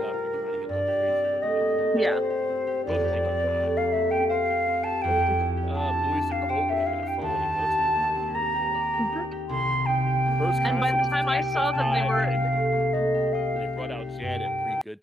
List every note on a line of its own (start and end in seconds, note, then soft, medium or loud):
0.00 0.68 G2 soft
0.00 3.49 G3 soft
0.00 0.32 D4 soft
0.00 0.12 F4 soft
0.00 0.67 A#4 medium
0.00 0.71 A#4 soft
0.14 0.52 F4 soft
0.33 0.72 D4 soft
0.53 0.73 F4 soft
0.68 2.88 G2 soft
0.68 1.44 D5 medium
0.88 1.23 G4 soft
1.08 2.48 C4 soft
1.24 1.94 G4 soft
1.42 1.77 A3 soft
1.42 1.98 D#5 medium
1.60 1.90 A#3 soft
1.78 3.59 A3 soft
1.96 2.29 G4 soft
1.96 2.14 D5 medium
2.12 2.85 C5 medium
2.12 4.29 C5 soft
2.30 2.66 G4 soft
2.49 3.22 C4 soft
2.67 3.03 G4 soft
2.85 5.03 F2 soft
2.85 3.79 D5 medium
3.04 3.38 G4 soft
3.23 4.66 C4 soft
3.39 4.10 G4 soft
3.60 3.92 A3 soft
3.76 4.06 A#3 soft
3.76 3.94 F5 medium
3.92 5.05 A3 soft
3.92 4.12 E5 medium
4.11 4.49 G4 soft
4.11 4.27 G5 medium
4.28 6.48 C5 soft
4.28 4.85 F5 medium
4.50 4.84 G4 soft
4.67 7.26 C4 soft
4.84 5.19 G4 soft
4.84 5.03 A5 medium
5.02 7.26 F2 soft
5.02 5.49 G5 medium
5.20 5.56 G4 soft
5.40 5.92 E4 soft
5.57 6.29 G4 soft
5.75 6.10 D4 soft
5.75 6.33 A5 medium
5.93 6.26 E4 soft
6.11 10.01 D4 soft
6.30 6.67 G4 soft
6.30 6.51 F5 medium
6.49 7.25 C5 soft
6.49 6.71 G5 medium
6.68 7.01 G4 soft
6.68 6.88 E5 medium
6.86 7.25 E4 soft
6.86 7.09 F5 medium
7.03 7.38 G4 soft
7.07 7.22 G5 medium
7.21 9.52 D#2 soft
7.21 8.36 A5 medium
7.39 7.76 G4 soft
7.58 9.11 D#4 soft
7.78 8.53 G4 soft
7.95 8.33 A#3 soft
8.15 8.48 C4 soft
8.35 10.25 A#3 soft
8.35 9.23 A#5 medium
8.54 8.92 G4 soft
8.74 10.99 D5 soft
8.93 9.31 G4 soft
9.12 9.87 D#4 soft
9.32 9.68 G4 soft
9.49 11.74 C2 medium
9.49 9.87 C6 medium
9.69 10.05 G4 soft
9.86 11.38 D#4 soft
9.86 11.74 G5 medium
10.06 10.81 G4 soft
10.26 10.62 A#3 soft
10.44 10.75 C4 soft
10.63 11.78 A#3 soft
10.82 11.19 G4 soft
11.01 11.78 D5 soft
11.20 11.56 G4 soft
11.39 12.15 D#4 soft
11.57 11.94 G4 soft
11.73 14.26 C2 soft
11.73 11.94 A5 medium
11.92 12.33 G4 soft
11.92 12.13 G5 medium
12.11 12.95 F5 medium
12.17 13.76 D#4 soft
12.35 13.13 G4 soft
12.52 12.93 A3 soft
12.72 13.07 A#3 soft
12.93 14.27 A3 soft
12.93 13.34 D#5 soft
13.14 13.54 G4 soft
13.33 14.26 D#5 soft
13.33 13.90 F5 medium
13.56 13.98 G4 soft
13.78 14.27 D#4 soft
13.99 14.81 G4 soft
14.22 14.81 G2 soft
14.22 14.81 G5 medium
14.45 14.81 A#4 soft
14.69 14.81 E4 soft